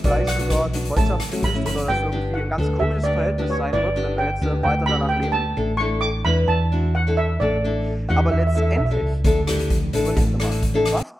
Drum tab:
HH |x-xxx-xxx-xxx-xx|----------------|----------------|----------------|
SD |--r-r-----r-----|----------------|----------------|----------------|
BD |o---o---o---o---|----------------|----------------|----------------|

HH |----------------|x-xxx-xxx-xxx-xx|
SD |----------------|--r-------r---r-|
BD |----------------|o---o---o---o---|